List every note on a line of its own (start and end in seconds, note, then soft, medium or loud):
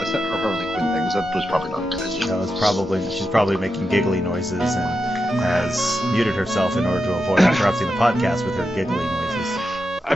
0.00 0.32 F#2 medium
0.00 1.70 F#3 medium
0.00 0.77 A#3 soft
0.00 1.01 A#4 medium
0.00 0.77 E5 medium
0.06 1.01 E4 medium
0.33 1.04 F#2 medium
0.76 1.74 F#5 loud
0.80 1.02 A#3 medium
1.07 1.76 F#2 medium
1.50 3.86 A#4 medium
1.77 2.47 F#2 medium
1.77 1.98 C#4 soft
1.98 2.91 E4 soft
2.20 3.61 A#3 soft
2.48 3.18 F#2 medium
2.94 3.87 E4 soft
3.20 3.90 F#2 medium
3.64 3.86 A#3 medium
3.89 4.59 B2 medium
3.89 7.40 F#3 medium
3.89 5.05 A3 medium
3.89 4.60 D#4 medium
3.89 4.33 A4 medium
4.34 6.70 A4 medium
4.60 5.30 B2 medium
4.60 5.75 D#4 medium
4.60 4.68 B4 medium
4.60 4.69 D#5 medium
4.60 5.32 F#5 medium
5.06 6.45 A3 medium
5.30 6.00 B2 medium
5.30 5.74 D#5 medium
5.75 5.89 C#4 soft
5.75 6.43 C#5 medium
5.89 6.73 D#4 soft
6.01 6.71 B2 medium
6.46 7.86 A3 medium
6.46 6.72 C#5 medium
6.72 7.42 B2 medium
6.72 7.41 D#5 loud
7.17 9.54 A4 medium
7.43 8.12 B2 medium
7.43 8.58 D#4 medium
7.43 7.95 C#5 medium
7.87 9.28 A3 medium
7.95 8.11 B4 medium
8.13 8.84 B2 medium
8.13 8.65 B4 medium
8.59 9.54 D#4 medium
8.65 8.82 A4 medium
8.85 9.56 B2 medium
8.89 9.38 C#5 medium
9.29 9.56 A3 medium
9.38 9.54 B4 medium
9.55 9.99 F#2 medium
9.55 9.99 C#5 medium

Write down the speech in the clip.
I sent her Harley Quinn things. That was probably not a good idea. That was probably she's probably making giggly noises and has muted herself in order to avoid interrupting the podcast with her giggly noises. I